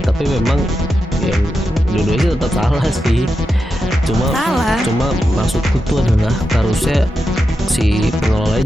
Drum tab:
CC |----------------|----------------|----------------|x---------------|
HH |x-oxxooxx-oxx-ox|x-oxxxoxx-oxx-ox|xxoxxooxx-oxxxox|x-oxxxoxx-oxx-ox|
CP |----xx------x---|----x----x--x---|----xx------x---|----x----x--x---|
BD |o---o---o---o---|o---o---o---o---|o---o-----------|o---o---o---o---|

CC |----------------|
HH |x-oxxooxx-oxx-ox|
CP |----xx------x---|
BD |o---o---o---o---|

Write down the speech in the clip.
tapi memang yang dua-duanya sih tetap salah sih. Cuma salah. cuma maksudku tuh adalah harusnya si pengelolanya